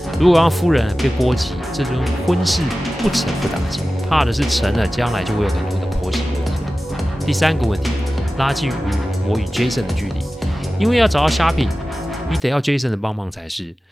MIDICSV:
0, 0, Header, 1, 6, 480
1, 0, Start_track
1, 0, Key_signature, 3, "minor"
1, 0, Tempo, 428571
1, 151, Time_signature, 4, 2, 24, 8
1, 13888, End_track
2, 0, Start_track
2, 0, Title_t, "Supersaw synth"
2, 0, Program_c, 0, 81
2, 0, Note_on_c, 0, 61, 78
2, 0, Note_on_c, 0, 66, 73
2, 0, Note_on_c, 0, 69, 90
2, 3972, Note_off_c, 0, 69, 0
2, 3990, Note_on_c, 0, 71, 88
2, 11651, Note_off_c, 0, 71, 0
2, 11671, Note_on_c, 0, 76, 88
2, 13888, Note_off_c, 0, 61, 0
2, 13888, Note_off_c, 0, 66, 0
2, 13888, Note_off_c, 0, 76, 0
2, 13888, End_track
3, 0, Start_track
3, 0, Title_t, "Wobble bass"
3, 0, Program_c, 1, 39
3, 391, Note_on_c, 1, 42, 100
3, 739, Note_off_c, 1, 42, 0
3, 760, Note_on_c, 1, 37, 101
3, 1460, Note_off_c, 1, 37, 0
3, 2440, Note_on_c, 1, 42, 101
3, 2900, Note_off_c, 1, 42, 0
3, 3161, Note_on_c, 1, 33, 100
3, 3380, Note_off_c, 1, 33, 0
3, 4231, Note_on_c, 1, 42, 99
3, 4579, Note_off_c, 1, 42, 0
3, 4600, Note_on_c, 1, 37, 99
3, 5299, Note_off_c, 1, 37, 0
3, 6280, Note_on_c, 1, 42, 99
3, 6740, Note_off_c, 1, 42, 0
3, 6760, Note_on_c, 1, 37, 101
3, 7219, Note_off_c, 1, 37, 0
3, 8071, Note_on_c, 1, 42, 99
3, 8419, Note_off_c, 1, 42, 0
3, 8440, Note_on_c, 1, 37, 102
3, 9140, Note_off_c, 1, 37, 0
3, 10121, Note_on_c, 1, 42, 98
3, 10580, Note_off_c, 1, 42, 0
3, 10600, Note_on_c, 1, 30, 95
3, 11299, Note_off_c, 1, 30, 0
3, 11911, Note_on_c, 1, 42, 98
3, 12259, Note_off_c, 1, 42, 0
3, 12280, Note_on_c, 1, 37, 102
3, 12980, Note_off_c, 1, 37, 0
3, 13888, End_track
4, 0, Start_track
4, 0, Title_t, "Wobble bass"
4, 0, Program_c, 2, 39
4, 41, Note_on_c, 2, 30, 99
4, 134, Note_off_c, 2, 30, 0
4, 151, Note_on_c, 2, 30, 98
4, 373, Note_off_c, 2, 30, 0
4, 1480, Note_on_c, 2, 33, 98
4, 1699, Note_off_c, 2, 33, 0
4, 1719, Note_on_c, 2, 33, 98
4, 2179, Note_off_c, 2, 33, 0
4, 2200, Note_on_c, 2, 37, 98
4, 2419, Note_off_c, 2, 37, 0
4, 2920, Note_on_c, 2, 30, 96
4, 3140, Note_off_c, 2, 30, 0
4, 3401, Note_on_c, 2, 30, 97
4, 3860, Note_off_c, 2, 30, 0
4, 3881, Note_on_c, 2, 30, 94
4, 3974, Note_off_c, 2, 30, 0
4, 3991, Note_on_c, 2, 30, 101
4, 4213, Note_off_c, 2, 30, 0
4, 5320, Note_on_c, 2, 33, 98
4, 5539, Note_off_c, 2, 33, 0
4, 5561, Note_on_c, 2, 33, 99
4, 6020, Note_off_c, 2, 33, 0
4, 6040, Note_on_c, 2, 37, 95
4, 6260, Note_off_c, 2, 37, 0
4, 7240, Note_on_c, 2, 30, 96
4, 7459, Note_off_c, 2, 30, 0
4, 7721, Note_on_c, 2, 30, 99
4, 7814, Note_off_c, 2, 30, 0
4, 7831, Note_on_c, 2, 30, 99
4, 8053, Note_off_c, 2, 30, 0
4, 9160, Note_on_c, 2, 33, 96
4, 9380, Note_off_c, 2, 33, 0
4, 9400, Note_on_c, 2, 33, 99
4, 9859, Note_off_c, 2, 33, 0
4, 9881, Note_on_c, 2, 37, 93
4, 10100, Note_off_c, 2, 37, 0
4, 11671, Note_on_c, 2, 30, 98
4, 11893, Note_off_c, 2, 30, 0
4, 13000, Note_on_c, 2, 33, 98
4, 13219, Note_off_c, 2, 33, 0
4, 13241, Note_on_c, 2, 33, 99
4, 13700, Note_off_c, 2, 33, 0
4, 13720, Note_on_c, 2, 37, 95
4, 13888, Note_off_c, 2, 37, 0
4, 13888, End_track
5, 0, Start_track
5, 0, Title_t, "Noise sweep"
5, 0, Program_c, 3, 103
5, 2071, Note_on_c, 3, 60, 64
5, 3991, Note_off_c, 3, 60, 0
5, 13888, End_track
6, 0, Start_track
6, 0, Title_t, "Drums"
6, 40, Note_on_c, 9, 42, 35
6, 40, Note_on_c, 9, 82, 54
6, 151, Note_off_c, 9, 42, 0
6, 151, Note_on_c, 9, 36, 115
6, 151, Note_on_c, 9, 42, 80
6, 152, Note_off_c, 9, 82, 0
6, 263, Note_off_c, 9, 36, 0
6, 263, Note_off_c, 9, 42, 0
6, 390, Note_on_c, 9, 42, 53
6, 390, Note_on_c, 9, 82, 84
6, 502, Note_off_c, 9, 42, 0
6, 502, Note_off_c, 9, 82, 0
6, 631, Note_on_c, 9, 42, 80
6, 743, Note_off_c, 9, 42, 0
6, 871, Note_on_c, 9, 36, 60
6, 871, Note_on_c, 9, 42, 52
6, 983, Note_off_c, 9, 36, 0
6, 983, Note_off_c, 9, 42, 0
6, 1000, Note_on_c, 9, 42, 61
6, 1111, Note_off_c, 9, 42, 0
6, 1111, Note_on_c, 9, 38, 121
6, 1111, Note_on_c, 9, 42, 82
6, 1111, Note_on_c, 9, 82, 59
6, 1223, Note_off_c, 9, 38, 0
6, 1223, Note_off_c, 9, 42, 0
6, 1223, Note_off_c, 9, 82, 0
6, 1351, Note_on_c, 9, 42, 55
6, 1351, Note_on_c, 9, 82, 64
6, 1463, Note_off_c, 9, 42, 0
6, 1463, Note_off_c, 9, 82, 0
6, 1480, Note_on_c, 9, 36, 110
6, 1591, Note_on_c, 9, 42, 78
6, 1592, Note_off_c, 9, 36, 0
6, 1703, Note_off_c, 9, 42, 0
6, 1830, Note_on_c, 9, 46, 96
6, 1942, Note_off_c, 9, 46, 0
6, 1960, Note_on_c, 9, 42, 36
6, 2070, Note_off_c, 9, 42, 0
6, 2070, Note_on_c, 9, 42, 83
6, 2182, Note_off_c, 9, 42, 0
6, 2311, Note_on_c, 9, 38, 61
6, 2311, Note_on_c, 9, 42, 57
6, 2311, Note_on_c, 9, 82, 84
6, 2423, Note_off_c, 9, 38, 0
6, 2423, Note_off_c, 9, 42, 0
6, 2423, Note_off_c, 9, 82, 0
6, 2550, Note_on_c, 9, 42, 83
6, 2662, Note_off_c, 9, 42, 0
6, 2791, Note_on_c, 9, 36, 62
6, 2791, Note_on_c, 9, 42, 56
6, 2903, Note_off_c, 9, 36, 0
6, 2903, Note_off_c, 9, 42, 0
6, 2920, Note_on_c, 9, 42, 62
6, 3031, Note_off_c, 9, 42, 0
6, 3031, Note_on_c, 9, 38, 73
6, 3031, Note_on_c, 9, 42, 84
6, 3143, Note_off_c, 9, 38, 0
6, 3143, Note_off_c, 9, 42, 0
6, 3191, Note_on_c, 9, 38, 75
6, 3271, Note_on_c, 9, 42, 57
6, 3303, Note_off_c, 9, 38, 0
6, 3351, Note_on_c, 9, 38, 85
6, 3383, Note_off_c, 9, 42, 0
6, 3401, Note_on_c, 9, 42, 38
6, 3401, Note_on_c, 9, 82, 83
6, 3463, Note_off_c, 9, 38, 0
6, 3511, Note_off_c, 9, 42, 0
6, 3511, Note_on_c, 9, 38, 91
6, 3511, Note_on_c, 9, 42, 82
6, 3513, Note_off_c, 9, 82, 0
6, 3623, Note_off_c, 9, 38, 0
6, 3623, Note_off_c, 9, 42, 0
6, 3671, Note_on_c, 9, 38, 100
6, 3751, Note_on_c, 9, 46, 99
6, 3783, Note_off_c, 9, 38, 0
6, 3831, Note_on_c, 9, 38, 106
6, 3863, Note_off_c, 9, 46, 0
6, 3881, Note_on_c, 9, 42, 38
6, 3881, Note_on_c, 9, 82, 55
6, 3943, Note_off_c, 9, 38, 0
6, 3991, Note_off_c, 9, 42, 0
6, 3991, Note_on_c, 9, 36, 122
6, 3991, Note_on_c, 9, 42, 89
6, 3991, Note_on_c, 9, 49, 78
6, 3993, Note_off_c, 9, 82, 0
6, 4103, Note_off_c, 9, 36, 0
6, 4103, Note_off_c, 9, 42, 0
6, 4103, Note_off_c, 9, 49, 0
6, 4231, Note_on_c, 9, 42, 59
6, 4231, Note_on_c, 9, 82, 83
6, 4343, Note_off_c, 9, 42, 0
6, 4343, Note_off_c, 9, 82, 0
6, 4471, Note_on_c, 9, 42, 87
6, 4583, Note_off_c, 9, 42, 0
6, 4711, Note_on_c, 9, 36, 63
6, 4711, Note_on_c, 9, 42, 58
6, 4823, Note_off_c, 9, 36, 0
6, 4823, Note_off_c, 9, 42, 0
6, 4840, Note_on_c, 9, 42, 66
6, 4951, Note_off_c, 9, 42, 0
6, 4951, Note_on_c, 9, 38, 121
6, 4951, Note_on_c, 9, 42, 87
6, 4951, Note_on_c, 9, 82, 55
6, 5063, Note_off_c, 9, 38, 0
6, 5063, Note_off_c, 9, 42, 0
6, 5063, Note_off_c, 9, 82, 0
6, 5191, Note_on_c, 9, 42, 58
6, 5191, Note_on_c, 9, 82, 62
6, 5303, Note_off_c, 9, 42, 0
6, 5303, Note_off_c, 9, 82, 0
6, 5320, Note_on_c, 9, 36, 111
6, 5431, Note_on_c, 9, 42, 89
6, 5432, Note_off_c, 9, 36, 0
6, 5543, Note_off_c, 9, 42, 0
6, 5671, Note_on_c, 9, 46, 100
6, 5783, Note_off_c, 9, 46, 0
6, 5800, Note_on_c, 9, 42, 38
6, 5911, Note_off_c, 9, 42, 0
6, 5911, Note_on_c, 9, 42, 86
6, 6023, Note_off_c, 9, 42, 0
6, 6151, Note_on_c, 9, 42, 59
6, 6151, Note_on_c, 9, 82, 77
6, 6263, Note_off_c, 9, 42, 0
6, 6263, Note_off_c, 9, 82, 0
6, 6391, Note_on_c, 9, 42, 85
6, 6503, Note_off_c, 9, 42, 0
6, 6631, Note_on_c, 9, 36, 65
6, 6631, Note_on_c, 9, 42, 56
6, 6743, Note_off_c, 9, 36, 0
6, 6743, Note_off_c, 9, 42, 0
6, 6760, Note_on_c, 9, 42, 66
6, 6871, Note_off_c, 9, 42, 0
6, 6871, Note_on_c, 9, 38, 126
6, 6871, Note_on_c, 9, 42, 85
6, 6983, Note_off_c, 9, 38, 0
6, 6983, Note_off_c, 9, 42, 0
6, 7111, Note_on_c, 9, 42, 57
6, 7223, Note_off_c, 9, 42, 0
6, 7240, Note_on_c, 9, 36, 117
6, 7240, Note_on_c, 9, 82, 79
6, 7351, Note_on_c, 9, 42, 84
6, 7352, Note_off_c, 9, 36, 0
6, 7352, Note_off_c, 9, 82, 0
6, 7463, Note_off_c, 9, 42, 0
6, 7480, Note_on_c, 9, 36, 65
6, 7591, Note_on_c, 9, 46, 92
6, 7592, Note_off_c, 9, 36, 0
6, 7703, Note_off_c, 9, 46, 0
6, 7720, Note_on_c, 9, 42, 39
6, 7720, Note_on_c, 9, 82, 51
6, 7831, Note_off_c, 9, 42, 0
6, 7831, Note_on_c, 9, 36, 127
6, 7831, Note_on_c, 9, 42, 88
6, 7832, Note_off_c, 9, 82, 0
6, 7943, Note_off_c, 9, 36, 0
6, 7943, Note_off_c, 9, 42, 0
6, 8071, Note_on_c, 9, 42, 56
6, 8071, Note_on_c, 9, 82, 77
6, 8183, Note_off_c, 9, 42, 0
6, 8183, Note_off_c, 9, 82, 0
6, 8311, Note_on_c, 9, 42, 85
6, 8423, Note_off_c, 9, 42, 0
6, 8551, Note_on_c, 9, 36, 65
6, 8551, Note_on_c, 9, 42, 55
6, 8663, Note_off_c, 9, 36, 0
6, 8663, Note_off_c, 9, 42, 0
6, 8680, Note_on_c, 9, 42, 63
6, 8791, Note_off_c, 9, 42, 0
6, 8791, Note_on_c, 9, 38, 127
6, 8791, Note_on_c, 9, 42, 83
6, 8791, Note_on_c, 9, 82, 53
6, 8903, Note_off_c, 9, 38, 0
6, 8903, Note_off_c, 9, 42, 0
6, 8903, Note_off_c, 9, 82, 0
6, 9031, Note_on_c, 9, 42, 54
6, 9031, Note_on_c, 9, 82, 61
6, 9143, Note_off_c, 9, 42, 0
6, 9143, Note_off_c, 9, 82, 0
6, 9160, Note_on_c, 9, 36, 117
6, 9271, Note_on_c, 9, 42, 81
6, 9272, Note_off_c, 9, 36, 0
6, 9383, Note_off_c, 9, 42, 0
6, 9511, Note_on_c, 9, 46, 94
6, 9623, Note_off_c, 9, 46, 0
6, 9641, Note_on_c, 9, 42, 38
6, 9752, Note_off_c, 9, 42, 0
6, 9752, Note_on_c, 9, 42, 80
6, 9864, Note_off_c, 9, 42, 0
6, 9992, Note_on_c, 9, 42, 55
6, 9992, Note_on_c, 9, 82, 81
6, 10104, Note_off_c, 9, 42, 0
6, 10104, Note_off_c, 9, 82, 0
6, 10232, Note_on_c, 9, 42, 82
6, 10344, Note_off_c, 9, 42, 0
6, 10471, Note_on_c, 9, 36, 66
6, 10471, Note_on_c, 9, 42, 54
6, 10583, Note_off_c, 9, 36, 0
6, 10583, Note_off_c, 9, 42, 0
6, 10600, Note_on_c, 9, 42, 59
6, 10712, Note_off_c, 9, 42, 0
6, 10712, Note_on_c, 9, 38, 127
6, 10712, Note_on_c, 9, 42, 80
6, 10824, Note_off_c, 9, 38, 0
6, 10824, Note_off_c, 9, 42, 0
6, 10951, Note_on_c, 9, 42, 54
6, 11063, Note_off_c, 9, 42, 0
6, 11080, Note_on_c, 9, 36, 120
6, 11080, Note_on_c, 9, 82, 78
6, 11191, Note_on_c, 9, 42, 80
6, 11192, Note_off_c, 9, 36, 0
6, 11192, Note_off_c, 9, 82, 0
6, 11303, Note_off_c, 9, 42, 0
6, 11320, Note_on_c, 9, 36, 66
6, 11431, Note_on_c, 9, 46, 89
6, 11432, Note_off_c, 9, 36, 0
6, 11543, Note_off_c, 9, 46, 0
6, 11560, Note_on_c, 9, 42, 37
6, 11560, Note_on_c, 9, 82, 51
6, 11671, Note_off_c, 9, 42, 0
6, 11671, Note_on_c, 9, 36, 124
6, 11671, Note_on_c, 9, 42, 77
6, 11672, Note_off_c, 9, 82, 0
6, 11783, Note_off_c, 9, 36, 0
6, 11783, Note_off_c, 9, 42, 0
6, 11912, Note_on_c, 9, 42, 52
6, 11912, Note_on_c, 9, 82, 80
6, 12024, Note_off_c, 9, 42, 0
6, 12024, Note_off_c, 9, 82, 0
6, 12151, Note_on_c, 9, 42, 79
6, 12263, Note_off_c, 9, 42, 0
6, 12391, Note_on_c, 9, 36, 63
6, 12391, Note_on_c, 9, 42, 54
6, 12503, Note_off_c, 9, 36, 0
6, 12503, Note_off_c, 9, 42, 0
6, 12520, Note_on_c, 9, 42, 59
6, 12631, Note_off_c, 9, 42, 0
6, 12631, Note_on_c, 9, 38, 125
6, 12631, Note_on_c, 9, 42, 80
6, 12631, Note_on_c, 9, 82, 55
6, 12743, Note_off_c, 9, 38, 0
6, 12743, Note_off_c, 9, 42, 0
6, 12743, Note_off_c, 9, 82, 0
6, 12871, Note_on_c, 9, 42, 51
6, 12871, Note_on_c, 9, 82, 64
6, 12983, Note_off_c, 9, 42, 0
6, 12983, Note_off_c, 9, 82, 0
6, 13000, Note_on_c, 9, 36, 113
6, 13111, Note_on_c, 9, 42, 79
6, 13112, Note_off_c, 9, 36, 0
6, 13223, Note_off_c, 9, 42, 0
6, 13351, Note_on_c, 9, 46, 91
6, 13463, Note_off_c, 9, 46, 0
6, 13480, Note_on_c, 9, 42, 36
6, 13591, Note_off_c, 9, 42, 0
6, 13591, Note_on_c, 9, 42, 77
6, 13703, Note_off_c, 9, 42, 0
6, 13831, Note_on_c, 9, 42, 53
6, 13831, Note_on_c, 9, 82, 85
6, 13888, Note_off_c, 9, 42, 0
6, 13888, Note_off_c, 9, 82, 0
6, 13888, End_track
0, 0, End_of_file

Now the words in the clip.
如果让夫人被波及，这桩婚事不成不打紧，怕的是成了，将来就会有很多的婆媳问题哦。第三个问题，拉近与我与 Jason 的距离，因为要找到 shopping。你得要 Jason 的帮忙才是，